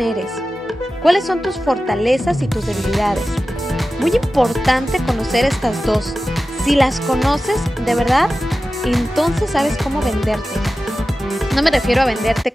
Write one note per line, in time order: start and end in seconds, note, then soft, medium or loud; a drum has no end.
0.00 2.09 E3 medium
0.00 2.09 B3 medium
0.00 0.72 A4 loud
0.37 cross-stick soft
0.69 cross-stick medium
0.80 0.87 B4 loud
0.91 0.98 E4 medium
1.02 1.09 E4 medium
1.12 1.19 B4 medium
1.12 cross-stick soft
1.23 1.30 E4 medium
1.34 1.41 E4 medium
1.44 1.52 G4 medium
1.44 cross-stick medium
1.55 1.62 E4 medium
1.66 2.09 F#4 loud
1.87 cross-stick soft
2.19 high tom medium
2.30 mid tom medium
2.41 mid tom medium
2.52 2.59 E3 loud
2.52 12.44 E3 medium
2.52 12.44 B3 medium
2.52 2.59 B4 loud
2.52 kick loud
2.52 closed hi-hat medium
2.52 crash loud
2.52 sub drop medium
2.62 2.68 E1 medium
2.62 2.73 E4 loud
2.62 2.70 E4 medium
2.62 cross-stick soft
2.62 closed hi-hat medium
2.73 2.80 F#3 medium
2.73 2.80 E4 medium
2.73 open hi-hat loud
2.84 2.90 E1 medium
2.84 2.88 F#3 medium
2.84 2.91 B4 medium
2.84 closed hi-hat medium
2.94 3.02 E4 medium
2.94 kick loud
2.94 cross-stick medium
2.94 clap loud
2.94 closed hi-hat medium
3.05 3.15 E3 medium
3.05 3.37 B3 medium
3.05 3.12 E4 medium
3.05 closed hi-hat medium
3.16 3.22 A1 loud
3.16 3.23 E3 loud
3.16 3.23 B4 medium
3.16 cross-stick soft
3.16 open hi-hat loud
3.27 3.33 A1 medium
3.27 3.34 E4 medium
3.27 3.37 E4 loud
3.27 closed hi-hat medium
3.37 3.45 F#3 medium
3.37 4.14 A4 loud
3.37 kick loud
3.37 closed hi-hat medium
3.48 3.54 E1 medium
3.48 3.52 F#3 medium
3.48 cross-stick medium
3.48 closed hi-hat medium
3.59 open hi-hat loud
3.69 3.76 E1 medium
3.69 3.80 E3 medium
3.69 cross-stick soft
3.69 closed hi-hat medium
3.80 kick loud
3.80 clap loud
3.80 closed hi-hat medium
3.91 3.97 F#1 medium
3.91 4.01 E4 loud
3.91 closed hi-hat medium
4.02 4.09 F#3 medium
4.02 4.08 E4 medium
4.02 cross-stick medium
4.02 open hi-hat medium
4.12 4.18 F#1 medium
4.12 4.17 F#3 medium
4.12 4.19 E4 medium
4.12 closed hi-hat medium
4.23 4.30 A4 medium
4.23 kick loud
4.23 cross-stick soft
4.23 closed hi-hat medium
4.34 4.40 E1 medium
4.34 4.44 E3 medium
4.34 4.41 B3 medium
4.34 closed hi-hat medium
4.45 4.52 E3 loud
4.45 4.52 B3 medium
4.45 open hi-hat loud
4.55 4.61 E1 medium
4.55 4.65 E4 loud
4.55 4.62 A4 loud
4.55 cross-stick medium
4.55 closed hi-hat medium
4.66 4.73 F#3 medium
4.66 4.73 B3 medium
4.66 kick loud
4.66 clap loud
4.66 closed hi-hat medium
4.77 4.81 F#3 medium
4.77 4.84 B3 medium
4.77 cross-stick soft
4.77 closed hi-hat medium
4.87 4.93 F#1 loud
4.87 4.95 A4 medium
4.87 open hi-hat loud
4.98 5.04 F#1 medium
4.98 5.08 E3 medium
4.98 5.05 B3 medium
4.98 closed hi-hat medium
5.09 5.16 E3 loud
5.09 5.86 G4 loud
5.09 kick loud
5.09 cross-stick medium
5.09 clap medium
5.09 closed hi-hat medium
5.19 5.26 E1 medium
5.19 5.30 E4 loud
5.19 closed hi-hat medium
5.30 5.37 F#3 medium
5.30 cross-stick soft
5.30 open hi-hat loud
5.41 5.47 E1 medium
5.41 5.45 F#3 medium
5.41 closed hi-hat medium
5.52 kick loud
5.52 clap loud
5.52 closed hi-hat medium
5.62 5.68 E1 medium
5.62 5.73 E3 medium
5.62 cross-stick medium
5.62 closed hi-hat medium
5.73 5.80 E3 loud
5.73 open hi-hat loud
5.84 5.90 E1 medium
5.84 5.94 E4 loud
5.84 cross-stick soft
5.84 closed hi-hat medium
5.94 6.02 F#3 medium
5.94 6.02 B4 loud
5.94 kick loud
5.94 closed hi-hat medium
6.05 6.11 E1 medium
6.05 6.10 F#3 medium
6.05 6.12 E4 medium
6.05 closed hi-hat medium
6.16 6.23 E4 medium
6.16 cross-stick medium
6.16 open hi-hat loud
6.27 6.33 E1 medium
6.27 6.37 E3 medium
6.27 6.34 B4 medium
6.27 closed hi-hat medium
6.37 6.45 E3 loud
6.37 6.45 E4 medium
6.37 kick loud
6.37 cross-stick soft
6.37 clap loud
6.37 closed hi-hat medium
6.48 6.58 E4 loud
6.48 6.55 E4 medium
6.48 closed hi-hat medium
6.59 6.65 A1 loud
6.59 6.66 F#3 medium
6.59 6.66 B4 medium
6.59 open hi-hat loud
6.69 6.76 A1 medium
6.69 6.74 F#3 medium
6.69 6.77 E4 medium
6.69 cross-stick medium
6.69 closed hi-hat medium
6.80 7.57 A4 loud
6.80 kick loud
6.80 closed hi-hat medium
6.91 6.97 E1 medium
6.91 7.01 E3 medium
6.91 cross-stick soft
6.91 closed hi-hat medium
7.02 7.09 E3 loud
7.02 open hi-hat loud
7.12 7.18 E1 medium
7.12 7.23 E4 loud
7.12 closed hi-hat medium
7.23 7.30 F#3 medium
7.23 kick loud
7.23 cross-stick medium
7.23 clap loud
7.23 closed hi-hat medium
7.34 7.40 F#1 medium
7.34 7.38 F#3 medium
7.34 closed hi-hat medium
7.44 cross-stick soft
7.44 open hi-hat loud
7.55 7.61 F#1 medium
7.55 7.65 E3 medium
7.55 closed hi-hat medium
7.66 7.73 B4 loud
7.66 kick loud
7.66 closed hi-hat medium
7.77 7.83 E1 medium
7.77 7.87 E4 loud
7.77 7.84 E4 medium
7.77 cross-stick medium
7.77 closed hi-hat soft
7.87 7.95 F#3 medium
7.87 7.95 E4 medium
7.87 open hi-hat loud
7.98 8.04 E1 medium
7.98 8.02 F#3 medium
7.98 8.05 B4 medium
7.98 cross-stick soft
7.98 closed hi-hat medium
8.09 8.16 E4 medium
8.09 kick loud
8.09 clap loud
8.09 closed hi-hat medium
8.19 8.30 E3 medium
8.19 8.27 E4 medium
8.19 closed hi-hat medium
8.30 8.36 F#1 loud
8.30 8.37 E3 loud
8.30 8.37 G4 medium
8.30 cross-stick medium
8.30 open hi-hat loud
8.41 8.47 F#1 medium
8.41 8.51 E4 loud
8.41 8.48 E4 medium
8.41 closed hi-hat soft
8.52 8.59 F#3 medium
8.52 9.29 F#4 loud
8.52 kick loud
8.52 cross-stick soft
8.52 clap medium
8.52 closed hi-hat medium
8.62 8.68 E1 medium
8.62 8.67 F#3 medium
8.62 closed hi-hat medium
8.73 open hi-hat loud
8.84 8.90 E1 medium
8.84 8.88 F#4 loud
8.84 cross-stick medium
8.84 closed hi-hat medium
8.94 9.02 E3 loud
8.94 kick loud
8.94 clap loud
8.94 closed hi-hat medium
9.05 9.11 E1 medium
9.05 cross-stick soft
9.05 closed hi-hat medium
9.16 9.20 E4 medium
9.16 open hi-hat loud
9.27 9.33 E1 medium
9.27 9.37 E3 loud
9.27 closed hi-hat medium
9.37 9.45 G3 loud
9.37 9.45 D5 loud
9.37 kick loud
9.37 closed hi-hat medium
9.48 9.54 G1 medium
9.48 9.58 G4 loud
9.48 9.55 G4 medium
9.48 cross-stick soft
9.48 closed hi-hat medium
9.59 9.66 A3 medium
9.59 9.66 G4 medium
9.59 open hi-hat loud
9.69 9.76 G1 medium
9.69 9.74 A3 medium
9.69 9.77 D5 medium
9.69 closed hi-hat soft
9.80 9.87 G4 medium
9.80 kick loud
9.80 cross-stick medium
9.80 clap loud
9.80 closed hi-hat medium
9.91 10.01 G3 medium
9.91 10.23 B3 loud
9.91 9.98 G4 medium
9.91 closed hi-hat medium
10.02 10.08 C#2 loud
10.02 10.09 G3 loud
10.02 10.09 D5 medium
10.02 cross-stick soft
10.02 open hi-hat medium
10.12 10.18 C#2 medium
10.12 10.20 G4 medium
10.12 10.23 G4 loud
10.12 closed hi-hat soft
10.23 10.30 A3 medium
10.23 11.00 D5 loud
10.23 kick loud
10.23 closed hi-hat medium
10.34 10.40 G1 medium
10.34 10.38 A3 medium
10.34 cross-stick medium
10.34 closed hi-hat medium
10.44 10.51 B3 medium
10.44 open hi-hat loud
10.55 10.61 G1 medium
10.55 10.65 G3 medium
10.55 10.62 B3 medium
10.55 cross-stick soft
10.55 closed hi-hat medium
10.66 10.73 G3 loud
10.66 kick loud
10.66 clap loud
10.66 closed hi-hat medium
10.77 10.83 A1 medium
10.77 10.87 G4 loud
10.77 closed hi-hat medium
10.87 10.95 A3 medium
10.87 cross-stick medium
10.87 open hi-hat medium
10.98 11.04 A1 medium
10.98 11.02 A3 medium
10.98 closed hi-hat soft
11.09 11.16 E5 loud
11.09 kick loud
11.09 cross-stick soft
11.09 closed hi-hat medium
11.19 11.26 G1 medium
11.19 11.30 G3 medium
11.19 11.27 G4 medium
11.19 closed hi-hat medium
11.30 11.37 G3 loud
11.30 11.37 G4 medium
11.30 open hi-hat loud
11.41 11.47 G1 medium
11.41 11.51 G4 loud
11.41 11.48 E5 loud
11.41 cross-stick medium
11.41 closed hi-hat medium
11.52 11.59 A3 medium
11.52 11.59 G4 medium
11.52 kick loud
11.52 clap loud
11.52 closed hi-hat medium
11.62 11.67 A3 medium
11.62 11.70 G4 medium
11.62 cross-stick soft
11.62 closed hi-hat medium
11.73 11.79 A1 loud
11.73 11.80 E5 medium
11.73 open hi-hat medium
11.84 11.90 A1 medium
11.84 11.94 G3 medium
11.84 11.91 G4 medium
11.84 closed hi-hat medium
11.94 12.02 G3 loud
11.94 12.44 D5 loud
11.94 kick loud
11.94 cross-stick medium
11.94 clap medium
11.94 closed hi-hat medium
12.05 12.11 G1 medium
12.05 12.15 G4 loud
12.05 closed hi-hat medium
12.16 12.23 A3 medium
12.16 cross-stick soft
12.16 open hi-hat loud
12.27 12.33 G1 medium
12.27 12.31 A3 medium
12.27 closed hi-hat medium
12.37 kick loud
12.37 clap loud
12.37 closed hi-hat medium